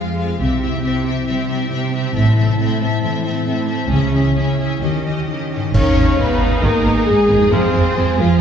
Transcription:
0.00 0.36 F2 soft
0.00 0.43 F3 soft
0.00 0.17 G#3 soft
0.00 2.12 C4 soft
0.00 3.43 C4 soft
0.00 0.17 F4 soft
0.00 0.43 F4 soft
0.00 0.18 G#4 soft
0.00 0.37 G#4 soft
0.00 0.85 C5 soft
0.00 0.18 F5 soft
0.18 0.40 G#3 soft
0.18 0.40 F4 soft
0.18 0.43 G#4 soft
0.18 0.41 F5 soft
0.40 0.77 C2 soft
0.40 2.18 C3 soft
0.40 0.80 C3 soft
0.40 0.62 C4 soft
0.40 3.89 E4 soft
0.40 0.60 G4 soft
0.40 0.61 E5 soft
0.61 0.84 C4 soft
0.61 1.51 E4 soft
0.61 0.81 G4 soft
0.61 0.83 E5 soft
0.83 1.24 C3 medium
0.83 1.04 C4 soft
0.83 1.04 G4 soft
0.83 1.72 C5 soft
0.83 1.05 E5 soft
1.05 1.27 C4 soft
1.05 1.27 G4 soft
1.05 1.94 G4 soft
1.05 1.25 E5 soft
1.27 1.68 C3 soft
1.27 2.19 G3 soft
1.27 1.50 C4 soft
1.27 1.49 G4 soft
1.27 1.47 E5 soft
1.49 1.71 C4 soft
1.49 2.37 E4 soft
1.49 1.70 G4 soft
1.49 1.69 E5 soft
1.71 2.12 C3 medium
1.71 1.93 C4 soft
1.71 1.93 G4 soft
1.71 2.59 C5 soft
1.71 1.91 E5 soft
1.93 2.14 C4 soft
1.93 2.16 G4 soft
1.93 2.19 G4 soft
1.93 2.15 E5 soft
2.15 2.53 A1 medium
2.15 2.55 A2 medium
2.15 3.93 A2 soft
2.15 2.37 C4 soft
2.15 3.88 C4 soft
2.15 2.36 A4 soft
2.15 2.37 E5 soft
2.37 2.58 C4 soft
2.37 3.23 E4 soft
2.37 2.59 A4 soft
2.37 2.58 E5 soft
2.60 2.98 A2 medium
2.60 2.79 C4 soft
2.60 2.81 A4 soft
2.60 3.45 C5 soft
2.60 2.81 E5 soft
2.81 3.01 C4 soft
2.81 3.02 A4 soft
2.81 3.67 A4 soft
2.81 3.02 E5 soft
3.02 3.42 A2 soft
3.02 3.93 E3 soft
3.02 3.24 C4 soft
3.02 3.24 A4 soft
3.02 3.24 E5 soft
3.24 3.46 C4 soft
3.24 4.12 E4 soft
3.24 3.46 A4 soft
3.24 3.45 E5 soft
3.46 3.86 A2 soft
3.46 3.68 C4 soft
3.46 3.67 A4 soft
3.46 3.92 C5 soft
3.46 3.67 E5 soft
3.68 3.91 C4 soft
3.68 3.90 A4 soft
3.68 3.92 A4 soft
3.68 3.90 E5 soft
3.89 4.29 C#2 soft
3.89 4.30 C#3 medium
3.89 4.84 C#3 soft
3.89 4.11 C#4 soft
3.89 5.48 C#4 soft
3.89 4.80 E4 soft
3.89 4.11 G#4 soft
3.93 4.14 E5 soft
4.12 4.35 C#4 soft
4.12 4.84 E4 soft
4.12 4.35 G#4 soft
4.12 4.37 E5 soft
4.36 4.77 C#3 soft
4.36 4.58 C#4 soft
4.36 4.57 G#4 soft
4.36 5.27 C#5 soft
4.36 4.59 E5 soft
4.58 4.80 C#4 soft
4.58 4.81 G#4 soft
4.58 4.84 G#4 soft
4.58 4.83 E5 soft
4.79 5.20 D#2 soft
4.79 5.23 D#3 soft
4.79 5.76 D#3 soft
4.79 5.04 C#4 soft
4.79 5.50 G4 soft
4.79 5.05 G4 soft
4.79 5.04 D#5 soft
5.05 5.27 C#4 soft
5.05 5.60 D#4 soft
5.05 5.28 G4 soft
5.05 5.28 D#5 soft
5.28 5.69 D#3 soft
5.28 5.50 C#4 soft
5.28 5.51 G4 soft
5.28 5.76 C#5 soft
5.28 5.51 D#5 soft
5.51 5.74 C#4 soft
5.51 5.76 G4 soft
5.51 5.74 G4 soft
5.51 5.74 D#5 soft
5.56 7.45 G#2 medium
5.61 7.47 D#4 soft
5.65 7.42 G#4 soft
5.74 5.82 G#1 medium
5.74 5.95 D#3 medium
5.74 6.16 C#4 medium
5.74 7.48 D#4 medium
5.74 7.49 D#4 medium
5.74 8.40 G#4 medium
5.74 6.16 C#5 medium
5.74 6.17 C#5 medium
5.74 6.65 F5 medium
5.74 6.23 C#6 medium
5.74 concert bass drum medium
5.74 crash medium
5.96 6.04 G#1 medium
5.96 6.04 B3 soft
6.18 6.27 G#1 soft
6.18 6.26 G#3 soft
6.18 6.62 B3 medium
6.18 6.63 B4 medium
6.18 6.66 B5 medium
6.40 6.49 G#1 soft
6.40 6.48 B3 soft
6.60 6.71 G#1 medium
6.60 6.83 D#3 medium
6.60 7.07 A#3 medium
6.60 7.05 A#4 medium
6.60 7.07 A#4 medium
6.60 7.52 D#5 medium
6.65 7.08 A#5 medium
6.85 6.94 G#1 soft
6.85 6.93 B3 medium
7.05 7.16 G#1 soft
7.05 7.15 G#3 soft
7.05 7.52 G#3 medium
7.05 7.50 G#4 medium
7.05 7.52 G#4 medium
7.05 7.55 G#5 medium
7.29 7.37 G#1 medium
7.29 7.37 B3 medium
7.35 8.40 F2 medium
7.39 8.40 F4 soft
7.51 7.59 F2 medium
7.51 7.72 C3 medium
7.51 7.73 G#3 medium
7.51 8.17 C4 medium
7.51 8.40 F4 medium
7.51 8.18 C5 medium
7.51 7.96 F5 medium
7.51 8.21 C6 medium
7.73 7.81 F2 medium
7.73 7.82 G#3 medium
7.95 8.04 F2 medium
7.95 8.04 F3 medium
7.95 8.39 G#5 medium
8.18 8.26 F2 medium
8.18 8.40 F3 medium
8.18 8.26 G#3 medium
8.18 8.40 F4 medium
8.18 8.40 F5 medium

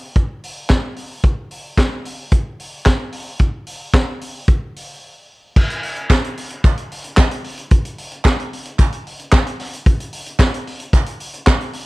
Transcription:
0.16 kick loud
0.16 closed hi-hat medium
0.44 open hi-hat medium
0.69 kick loud
0.69 snare loud
0.69 clap medium
0.69 closed hi-hat soft
0.96 open hi-hat medium
1.23 kick loud
1.23 closed hi-hat medium
1.51 open hi-hat medium
1.77 kick loud
1.77 snare loud
1.77 clap medium
1.77 closed hi-hat medium
2.05 open hi-hat medium
2.31 kick loud
2.31 closed hi-hat medium
2.60 open hi-hat medium
2.86 kick loud
2.86 snare loud
2.86 clap medium
2.86 closed hi-hat medium
3.12 open hi-hat medium
3.39 kick medium
3.39 closed hi-hat medium
3.67 open hi-hat medium
3.93 kick loud
3.93 snare loud
3.93 clap medium
3.93 closed hi-hat medium
4.21 open hi-hat medium
4.48 kick loud
4.48 closed hi-hat medium
4.76 open hi-hat medium
5.56 kick loud
5.56 crash medium
5.70 closed hi-hat medium
5.83 open hi-hat medium
5.96 closed hi-hat soft
6.10 kick loud
6.10 snare loud
6.10 clap loud
6.24 closed hi-hat soft
6.37 open hi-hat medium
6.50 closed hi-hat medium
6.64 kick loud
6.64 clap medium
6.64 closed hi-hat medium
6.77 closed hi-hat soft
6.92 open hi-hat medium
7.04 closed hi-hat soft
7.17 kick loud
7.17 snare loud
7.17 clap loud
7.19 clap loud
7.31 closed hi-hat soft
7.44 open hi-hat medium
7.57 closed hi-hat soft
7.71 kick loud
7.71 closed hi-hat medium
7.85 closed hi-hat medium
7.98 open hi-hat medium
8.12 closed hi-hat soft
8.25 kick loud
8.25 snare loud
8.25 clap loud
8.40 closed hi-hat soft
8.53 open hi-hat medium
8.65 closed hi-hat medium
8.79 kick loud
8.79 clap medium
8.79 closed hi-hat medium
8.92 closed hi-hat soft
9.07 open hi-hat medium
9.19 closed hi-hat soft
9.32 kick loud
9.32 snare loud
9.32 clap medium
9.32 clap loud
9.47 closed hi-hat soft
9.60 open hi-hat medium
9.73 closed hi-hat medium
9.86 kick loud
9.86 closed hi-hat medium
10.00 closed hi-hat medium
10.13 open hi-hat medium
10.26 closed hi-hat soft
10.39 kick loud
10.39 snare loud
10.39 clap loud
10.54 closed hi-hat soft
10.67 open hi-hat medium
10.80 closed hi-hat medium
10.93 kick loud
10.93 clap medium
10.93 closed hi-hat medium
11.06 closed hi-hat soft
11.20 open hi-hat medium
11.33 closed hi-hat soft
11.47 kick loud
11.47 snare loud
11.47 clap medium
11.48 clap loud
11.61 closed hi-hat soft
11.73 open hi-hat medium

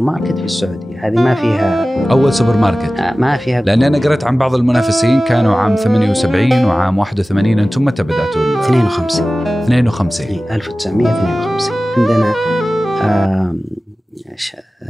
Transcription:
0.00 0.17 C3 soft
0.00 0.17 G3 soft
0.00 0.17 A3 soft
0.00 0.18 B3 soft
0.00 0.19 D4 soft
0.00 0.19 E4 medium
0.16 1.94 G2 soft
0.16 1.97 F3 soft
0.16 1.97 A#3 soft
0.16 1.98 C4 soft
0.21 1.99 A4 soft
1.17 1.40 F4 medium
1.38 1.59 D4 medium
1.57 1.85 E4 medium
1.84 2.06 C4 medium
1.95 3.76 C2 soft
1.95 3.76 G2 soft
1.95 3.77 E3 soft
1.95 3.77 A#3 soft
2.00 3.78 D4 soft
2.00 3.78 A4 medium
2.05 3.51 A#3 medium
2.87 3.58 A#4 soft
3.32 3.95 C5 soft
3.75 7.35 F2 soft
3.75 7.32 F3 soft
3.75 7.36 G3 soft
3.75 7.36 E4 soft
3.79 7.37 A4 soft
4.74 5.44 E4 medium
5.42 5.66 B3 medium
5.64 5.88 A3 medium
5.86 6.06 B3 medium
6.05 6.31 C4 medium
6.15 7.35 C3 soft
6.15 7.35 D4 soft
6.15 7.36 F4 soft
6.30 6.45 C#4 medium
6.51 6.86 C4 medium
7.30 9.13 B2 soft
7.30 9.14 F3 soft
7.36 9.15 A3 soft
7.36 9.16 D4 soft
7.42 9.19 B4 soft
8.11 8.34 B4 medium
8.33 8.57 A4 medium
8.55 8.75 G4 medium
8.74 9.02 F4 medium
9.00 9.26 E4 medium
9.13 10.95 E2 medium
9.13 10.92 E3 soft
9.13 10.96 G#3 soft
9.17 10.97 D4 soft
9.17 10.97 F4 medium
9.24 9.45 D4 medium
9.45 9.64 G#3 medium
10.06 10.63 D5 soft
10.36 10.83 B4 soft
10.66 11.13 G#4 soft
10.91 13.26 A2 soft
10.91 12.44 E3 soft
10.96 13.26 G3 soft
10.96 12.47 B3 soft
11.00 13.26 C4 soft
11.00 13.26 D4 soft
11.05 11.27 E4 medium
11.26 11.47 F4 medium
11.45 11.72 G4 medium
11.70 11.96 B4 medium
11.95 12.08 C5 medium
12.06 12.24 D5 medium
12.23 12.36 C5 medium
12.34 12.62 B4 medium
12.45 13.26 E3 soft
12.45 13.26 A3 soft
12.45 13.26 B3 soft
12.60 12.87 A4 medium
12.85 13.09 G4 medium
13.08 13.26 E4 medium

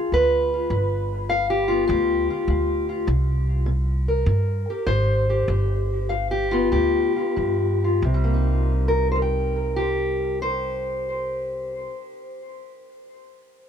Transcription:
0.00 0.52 F4 soft
0.00 0.12 G#4 soft
0.12 0.67 D2 medium
0.12 0.68 G2 medium
0.12 1.89 B4 loud
0.54 0.69 F4 soft
0.70 1.84 G1 medium
0.70 1.26 G2 medium
1.29 1.85 G2 medium
1.29 1.49 F5 loud
1.50 1.86 G4 medium
1.68 3.05 B3 soft
1.68 2.28 F4 medium
1.87 2.26 D2 medium
1.87 2.44 G2 medium
1.87 3.06 G4 medium
2.31 2.88 F4 soft
2.48 3.03 D2 medium
2.48 3.04 G2 medium
2.89 3.05 F4 soft
3.07 4.22 C2 loud
3.07 3.62 C3 medium
3.66 4.22 C3 medium
4.08 4.86 A#4 medium
4.26 4.64 G2 medium
4.26 4.83 C3 medium
4.70 5.29 G4 soft
4.87 5.44 G#1 medium
4.87 5.44 C3 medium
4.87 5.47 C5 loud
5.30 6.12 G4 soft
5.48 6.68 G1 medium
5.48 6.06 G2 medium
6.09 6.68 G2 medium
6.09 6.30 F5 medium
6.31 6.71 G4 medium
6.51 8.00 B3 medium
6.51 7.15 F4 medium
6.72 7.13 D2 medium
6.72 7.33 G2 medium
6.72 8.02 G4 medium
7.16 7.81 F4 soft
7.36 7.98 G2 medium
7.36 7.99 G2 medium
7.84 8.01 F4 soft
8.02 11.86 C2 medium
8.02 11.92 C3 medium
8.14 12.02 G3 medium
8.24 9.15 A#3 medium
8.34 12.21 D#4 medium
8.88 9.11 A#4 medium
9.12 9.22 C5 medium
9.16 12.20 A#4 medium
9.22 9.76 G5 medium
9.76 10.42 G4 medium
10.42 12.71 C5 medium

